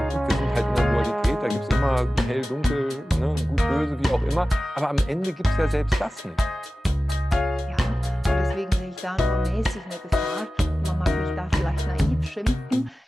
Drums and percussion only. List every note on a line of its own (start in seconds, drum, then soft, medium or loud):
0.10 closed hi-hat soft
0.30 kick loud
0.30 cross-stick loud
0.30 closed hi-hat loud
0.55 closed hi-hat soft
0.55 cabasa soft
0.76 kick medium
0.76 closed hi-hat medium
0.76 cabasa medium
1.04 closed hi-hat soft
1.24 kick loud
1.24 closed hi-hat medium
1.24 cabasa medium
1.50 closed hi-hat medium
1.71 kick loud
1.71 closed hi-hat medium
1.97 cabasa medium
2.17 kick loud
2.17 cross-stick loud
2.17 closed hi-hat loud
2.43 closed hi-hat medium
2.43 cabasa soft
2.64 kick medium
2.64 closed hi-hat medium
2.64 cabasa medium
2.90 closed hi-hat soft
2.90 cabasa medium
3.11 kick medium
3.11 closed hi-hat medium
3.11 cabasa medium
3.37 closed hi-hat medium
3.37 cabasa medium
3.58 kick medium
3.58 closed hi-hat medium
3.58 cabasa medium
4.04 kick loud
4.04 cross-stick loud
4.04 closed hi-hat medium
4.31 closed hi-hat soft
4.31 cabasa medium
4.50 kick medium
4.50 closed hi-hat medium
4.50 cabasa medium
4.78 closed hi-hat soft
4.98 kick medium
4.98 closed hi-hat medium
4.98 cabasa medium
5.24 closed hi-hat medium
5.45 kick loud
5.45 closed hi-hat medium
5.71 cabasa medium
5.92 kick loud
5.92 cross-stick loud
5.92 closed hi-hat medium
6.17 closed hi-hat medium
6.17 cabasa soft
6.39 kick medium
6.39 closed hi-hat medium
6.39 cabasa medium
6.63 closed hi-hat soft
6.63 cabasa soft
6.85 kick medium
6.85 closed hi-hat medium
6.85 cabasa medium
7.10 closed hi-hat medium
7.10 cabasa medium
7.31 kick medium
7.31 closed hi-hat medium
7.31 cabasa medium
7.59 closed hi-hat soft
7.79 kick loud
7.79 cross-stick loud
7.79 closed hi-hat medium
8.03 closed hi-hat soft
8.03 cabasa medium
8.24 kick medium
8.24 closed hi-hat medium
8.24 cabasa medium
8.72 kick loud
8.72 closed hi-hat medium
8.72 cabasa medium
8.98 closed hi-hat medium
9.19 kick medium
9.19 closed hi-hat medium
9.45 cabasa medium
9.65 kick medium
9.65 cross-stick loud
9.65 closed hi-hat medium
9.91 closed hi-hat medium
9.91 cabasa soft
10.12 kick medium
10.12 open hi-hat medium
10.12 cabasa medium
10.38 closed hi-hat soft
10.38 cabasa medium
10.59 kick loud
10.59 closed hi-hat medium
10.59 cabasa medium
10.85 closed hi-hat medium
10.85 cabasa medium
11.06 kick medium
11.06 closed hi-hat medium
11.06 cabasa medium
11.53 kick loud
11.53 cross-stick loud
11.53 closed hi-hat medium
11.78 closed hi-hat soft
11.78 cabasa medium
11.98 kick medium
11.98 closed hi-hat medium
11.98 cabasa medium
12.26 closed hi-hat soft
12.46 kick loud
12.46 closed hi-hat medium
12.46 cabasa medium
12.72 closed hi-hat medium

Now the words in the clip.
gut, wir sind halt in der Dualität, da gibt es immer hell, dunkel, ne, gut, böse, wie auch immer, aber am Ende gibt es ja selbst das nicht. Ja, und deswegen sehe ich da nur mäßig eine Gefahr. man mag mich da vielleicht naiv schimpfen,